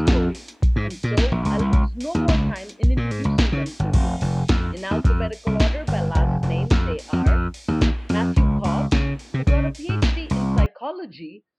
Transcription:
0.07 F2, kick, snare, closed hi-hat
0.35 open hi-hat
0.48 closed hi-hat
0.62 muted slap bass stroke, kick, closed hi-hat
0.76 G#2
0.90 open hi-hat
1.03 A#2, closed hi-hat
1.17 kick, snare, closed hi-hat
1.32 A#1
1.45 C#2, open hi-hat
1.59 C2, closed hi-hat
1.73 C#2, kick, closed hi-hat
2.00 open hi-hat
2.15 D#2, closed hi-hat
2.28 C#2, kick, snare, closed hi-hat
2.56 open hi-hat
2.69 closed hi-hat
2.83 kick, closed hi-hat
2.97 A#2
3.11 G#2, open hi-hat
3.24 C#2, closed hi-hat
3.38 kick, snare, closed hi-hat
3.52 C#3
3.66 open hi-hat
3.80 G1, closed hi-hat
3.94 F1, kick, closed hi-hat, crash
4.21 F1, open hi-hat
4.48 F2, kick, snare, closed hi-hat
4.77 open hi-hat
4.91 D#2
5.05 F2, kick, closed hi-hat
5.33 open hi-hat
5.46 C2
5.60 kick, snare, closed hi-hat
5.87 G1, open hi-hat
6.15 F1, kick, closed hi-hat
6.43 F1, open hi-hat
6.70 F2, kick, snare, closed hi-hat
6.99 open hi-hat
7.13 F2
7.26 F2, kick, closed hi-hat
7.54 open hi-hat
7.68 D#2
7.81 kick, snare, closed hi-hat
8.09 F2, open hi-hat
8.36 C#2, kick, closed hi-hat
8.64 C#2, open hi-hat
8.91 C#3, kick, snare, closed hi-hat
9.19 open hi-hat
9.34 C3
9.47 C#3, kick, closed hi-hat
9.75 open hi-hat
9.89 G#2
10.02 kick, snare, closed hi-hat
10.30 C2, open hi-hat
10.58 C#2, kick, closed hi-hat

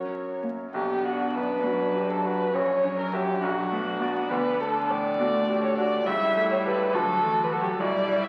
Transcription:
Already playing: F#2 C#4 F#4 A#4 C#5
0.43 A#3
0.73 B1 B3 D4 G4
1.05 D4 F#4
1.35 F#2 B4
1.65 F#3 F#4
1.96 G4
2.10 A4
2.24 F#4 B4
2.54 A#1 F#3 C#4 C#5
2.84 C#4
2.99 A#4
3.13 F#4 G4 E5
3.42 B1 F#3 D4 F#4
3.71 A3 B3
4.01 B3 F#4 D5
4.30 D2 B3 B4
4.60 A3 A4
4.91 A2 D5
5.20 A3 F#4
5.49 G4
5.64 C#5
5.78 F#4 D5
6.07 C#2 G3 E4 E5
6.36 A3
6.52 C#5
6.65 G4 A4 B4
6.93 D2 F#3 F#4 A4
7.22 E3 A3
7.44 B4
7.52 F#3 F#4 A4
7.61 G4
7.70 A4
7.80 B1 G3 E4 D5
8.08 G3
8.24 E5

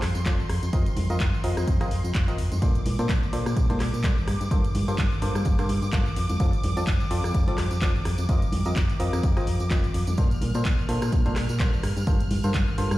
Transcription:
Already playing: C6
0.02 F2, cross-stick, clap, open hi-hat
0.15 F2, tambourine
0.26 F1 F3 C4 F4 A4 D5, kick, clap, closed hi-hat, tambourine
0.40 tambourine
0.49 F2, cross-stick, open hi-hat
0.63 F2, closed hi-hat, tambourine
0.73 F1 F3 C4 F4 A#4 D#5, kick, closed hi-hat, tambourine
0.86 closed hi-hat, tambourine
0.96 F2, open hi-hat, high conga
1.10 F2 F3 C4 F4 A#4 D#5, closed hi-hat, tambourine
1.20 F1, kick, clap, closed hi-hat, tambourine
1.34 tambourine
1.44 F2 F3 C4 F4 A#4 D#5, open hi-hat
1.57 F2, cross-stick, closed hi-hat, tambourine
1.68 F1, kick, closed hi-hat, tambourine
1.81 F3 C4 F4 A#4 D#5, cross-stick, closed hi-hat, tambourine
1.91 F2, open hi-hat
2.04 F2, closed hi-hat, tambourine
2.14 F1, kick, clap, closed hi-hat, tambourine
2.28 F3 C4 F4 A#4 D#5, closed hi-hat, tambourine
2.38 F2, open hi-hat
2.52 F2, closed hi-hat, tambourine, high conga
2.62 A#1 A#2 A#3 D4 A4 C5 D6, kick, closed hi-hat, tambourine
2.75 closed hi-hat, tambourine
2.86 A#2, open hi-hat, high conga
2.99 A#2 A#3 D4 A4 C5, closed hi-hat, tambourine
3.09 A#1, kick, clap, closed hi-hat, tambourine
3.23 tambourine
3.33 A#2 A#3 D4 A4 C5, open hi-hat
3.46 A#2, cross-stick, closed hi-hat, tambourine
3.57 A#1, kick, closed hi-hat, tambourine
3.70 A#2 A#3 D4 A4 C5, closed hi-hat, tambourine, high conga
3.80 A#2, cross-stick, clap, open hi-hat
3.94 A#2, tambourine
4.04 A#1 G2 A#3 D4 A4 C5, kick, clap, closed hi-hat, tambourine
4.18 tambourine
4.28 G2, cross-stick, open hi-hat
4.41 G2, closed hi-hat, tambourine
4.51 G1 G2 A#3 F4 A4 C5, kick, closed hi-hat, tambourine
4.64 closed hi-hat, tambourine
4.75 G2, open hi-hat, high conga
4.88 G2 A#3 F4 A4 C5, closed hi-hat, tambourine
4.98 G1, kick, clap, closed hi-hat, tambourine
5.12 tambourine
5.22 G2 A#3 F4 A4 C5, open hi-hat
5.35 G2, cross-stick, closed hi-hat, tambourine
5.45 G1, kick, closed hi-hat, tambourine
5.59 G2 A#3 F4 A4 C5, cross-stick, closed hi-hat, tambourine
5.69 G2, open hi-hat
5.82 G2, tambourine
5.93 G1 A#3 F4 A4 C5, kick, clap, closed hi-hat, tambourine
6.06 tambourine
6.16 F2, open hi-hat
6.29 F2, closed hi-hat, tambourine, high conga
6.40 F1 F3 C4 F4 A4 D5, kick, closed hi-hat, tambourine
6.53 closed hi-hat, tambourine
6.63 F2, open hi-hat, high conga
6.77 F2 F3 C4 F4 A4 D5, closed hi-hat, tambourine
6.87 F1, kick, clap, closed hi-hat, tambourine
7.00 tambourine
7.11 F2 F3 C4 F4 A4 D5, open hi-hat
7.24 F2, cross-stick, closed hi-hat, tambourine
7.34 F1, kick, closed hi-hat, tambourine
7.47 F3 C4 F4 A4 D5, closed hi-hat, tambourine, high conga
7.58 F2, cross-stick, clap, open hi-hat
7.71 F2, tambourine
7.82 F1 F3 C4 F4 A4 D5, kick, clap, closed hi-hat, tambourine
7.95 tambourine
8.05 F2, cross-stick, open hi-hat
8.18 F2, closed hi-hat, tambourine
8.29 F1 F3 C4 F4 A#4 D#5, kick, closed hi-hat, tambourine
8.42 closed hi-hat, tambourine
8.52 F2, open hi-hat, high conga
8.65 F2 F3 C4 F4 A#4 D#5, closed hi-hat, tambourine
8.76 F1, kick, clap, closed hi-hat, tambourine
8.89 closed hi-hat, tambourine
9.00 F2 F3 C4 F4 A#4 D#5, open hi-hat
9.13 F2, cross-stick, closed hi-hat, tambourine
9.23 F1, kick, closed hi-hat, tambourine
9.37 F3 C4 F4 A#4 D#5, cross-stick, closed hi-hat, tambourine
9.47 F2, open hi-hat
9.60 F2, tambourine
9.71 F1 F3 C4 F4 A#4 D#5, kick, clap, closed hi-hat, tambourine
9.83 closed hi-hat, tambourine
9.94 F2, open hi-hat
10.07 F2, closed hi-hat, tambourine, high conga
10.17 A#1 A#2 A#3 D4 A4 C5 F6, kick, closed hi-hat, tambourine
10.31 closed hi-hat, tambourine
10.41 A#2, open hi-hat, high conga
10.54 A#2 A#3 D4 A4 C5, closed hi-hat, tambourine
10.65 A#1, kick, clap, closed hi-hat, tambourine
10.79 tambourine
10.89 A#2 A#3 D4 A4 C5, open hi-hat
11.02 A#2, cross-stick, closed hi-hat, tambourine
11.12 A#1, kick, closed hi-hat, tambourine
11.25 A#2 A#3 D4 A4 C5, closed hi-hat, tambourine, high conga
11.36 A#2, cross-stick, clap, open hi-hat
11.49 A#2, tambourine
11.59 A#1 G2 A#3 D4 A4 C5, kick, clap, closed hi-hat, tambourine
11.73 tambourine
11.83 G2, cross-stick, open hi-hat
11.97 G2, closed hi-hat, tambourine
12.07 G1 G2 A#3 F4 A4 C5, kick, closed hi-hat, tambourine
12.20 closed hi-hat, tambourine
12.31 G2, open hi-hat, high conga
12.44 G2 A#3 F4 A4 C5, closed hi-hat, tambourine
12.54 G1, kick, clap, closed hi-hat, tambourine
12.67 tambourine
12.78 G2 A#3 F4 A4 C5, open hi-hat
12.91 G2, cross-stick, closed hi-hat, tambourine

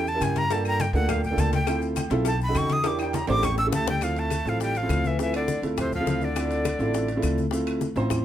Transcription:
Already playing: E2
0.07 A5, high conga, maracas
0.14 C#4 E4 G4 A#4
0.21 G2 G#5, cowbell, high conga, low agogo, claves, maracas
0.36 A#5, cowbell, high conga, maracas
0.50 A#3 D4 F4 A4 A5, cowbell, low agogo, maracas
0.65 A#5, high conga, low agogo, claves, maracas
0.80 G5, cowbell, high conga, maracas
0.93 D2 A#3 D4 F4 A4 F#5, high conga, low agogo, maracas
1.09 F5, cowbell, high conga, low conga, low agogo, claves, maracas
1.24 G5, high conga, low conga, maracas
1.31 A#3 D4 F4 A4
1.37 D2 A5, cowbell, high conga, low timbale, low agogo, maracas
1.52 G5, cowbell, high conga, low agogo, maracas
1.67 C4 E4 F4 A4, cowbell, high conga, low agogo, claves, maracas
1.82 high conga, maracas
1.96 cowbell, high conga, low agogo, claves, maracas
2.10 B1 C4 E4 F4 A4, cowbell, high conga, maracas
2.25 A5, cowbell, low agogo, maracas
2.41 B5, maracas
2.48 C#4 D#4 F#4 A4
2.55 E2 C#6, cowbell, high conga, low timbale, low agogo, claves, maracas
2.70 D#6, cowbell, high conga, maracas
2.84 D4 E4 G4 A#4 D6, cowbell, high conga, high timbale, low agogo, maracas
2.99 G5, high conga, high timbale, low agogo, claves, maracas
3.13 A#5, cowbell, high conga, high timbale, maracas
3.27 A1 D4 E4 G4 C5 D6, high conga, low timbale, low agogo, maracas
3.43 C#6, cowbell, high bongo, high conga, low conga, low timbale, low agogo, claves, maracas
3.58 E6, high bongo, maracas
3.65 C#4 E4 G4 A4
3.72 D2 A3 A5, cowbell, low bongo, high conga, low agogo, maracas
3.87 G3 G5, cowbell, low bongo, high conga, low timbale, low agogo, maracas
4.01 F3 C4 E4 F4 A4 F5, high bongo, high timbale, claves, maracas
4.16 A3 A5, high timbale, maracas
4.30 high bongo, high conga, high timbale, claves, maracas
4.45 A1 F3 C4 E4 F4 A4 F5, high bongo, high conga, maracas
4.60 G3 G5, high bongo, high conga, high timbale, maracas
4.75 F3 F5, high bongo, high conga, high timbale, maracas
4.82 C4 E4 F4 A4
4.89 D2, high bongo, low bongo, high conga, high timbale, claves, maracas
5.04 E3 E5, high bongo, high conga, maracas
5.19 E3 C4 E4 F4 A4 E5, high bongo, high timbale, maracas
5.34 D3 D5, high conga, high timbale, claves, maracas
5.48 high bongo, high conga, maracas
5.62 D2 C4 E4 F4 A4, high bongo, high conga, high timbale, maracas
5.78 C3 C5, high bongo, high conga, low conga, high timbale, claves, maracas
5.93 F3 F5, high bongo, high conga, low conga, maracas
5.99 C4 E4 F4 A4
6.06 D2, high bongo, low bongo, high conga, high timbale, maracas
6.21 D3 D5, high bongo, maracas
6.36 C4 E4 F4 A4, high bongo, high conga, high timbale, claves, maracas
6.51 high conga, high timbale, maracas
6.65 high bongo, high conga, high timbale, claves, maracas
6.79 A1 C4 E4 F4 A4, high bongo, high conga, maracas
6.94 high bongo, high conga, high timbale, maracas
7.08 high bongo, high conga, high timbale, maracas
7.16 C4 E4 F4 A4
7.22 D2, high bongo, low bongo, high conga, high timbale, claves, maracas
7.38 high bongo, high conga, maracas
7.51 C4 E4 F4 A4, high bongo, high timbale, maracas
7.67 high conga, high timbale, claves, maracas
7.81 high bongo, high conga, maracas
7.96 A1 C4 E4 F4 C5, high bongo, high conga, high timbale, maracas
8.10 high bongo, high conga, low conga, high timbale, claves, maracas

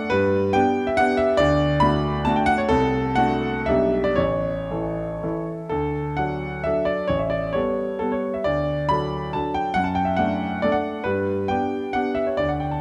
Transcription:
Already playing: F#5
0.10 G2 B4
0.53 B3 D4 G4 G5
0.87 E5
0.97 B3 D4 G4 F#5
1.17 E5
1.37 D2 D5
1.80 A3 D4 F#4 B5
2.25 A3 D4 F#4 A5
2.36 G5
2.46 F#5
2.58 C#5
2.69 C2 A4
3.16 A3 D4 F#4 F#5
3.66 B1 G3 D4 G4 E5
4.04 D5
4.16 A1 C#5
4.71 E3 E4 A4
5.23 E3 E4 A4
5.69 D2 A4
6.17 F#3 D4 A4 F#5
6.64 F#3 D4 A4 E5
6.85 D5
7.08 A1 C#5
7.19 E5
7.30 D5
7.53 G3 B3 A4 C#5
7.99 G3 B3 A4
8.12 C#5
8.34 E5
8.44 D2 D5
8.89 F#3 D4 A4 B5
9.33 F#3 D4 A4 A5
9.54 G5
9.74 F#2 F#5
9.84 A5
9.95 G5
10.05 E5
10.16 A3 D4 A4 F#5
10.62 A3 D4 A4 D5
10.72 F#5
11.04 G2 B4
11.48 B3 D4 G4 G5
11.93 B3 D4 G4 F#5
12.15 E5
12.27 C#5
12.37 D2 D5
12.49 F#5
12.60 G5
12.71 A5

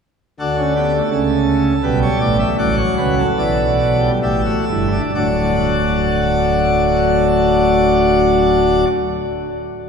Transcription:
0.40 D2 D3 D4 F#4 A4
0.58 C#4
0.76 B3 G4
0.94 A3
1.11 C#2 C#3 A4
1.84 B1 B2 G3 B4
2.02 C#5
2.20 A1 A2 D5
2.39 E5
2.59 A1 A2 F#3 D5 F#5
2.78 C#5
2.97 C#2 C#3 B4
3.19 A4
3.38 B1 B2 E3 D5
3.80 F#3
4.00 G3
4.23 A1 A2 A3 G4 E5
4.45 F#4
4.69 G1 G2 E4
4.92 D4
5.15 D1 D2 F#3 A3 D4 F#4 D5

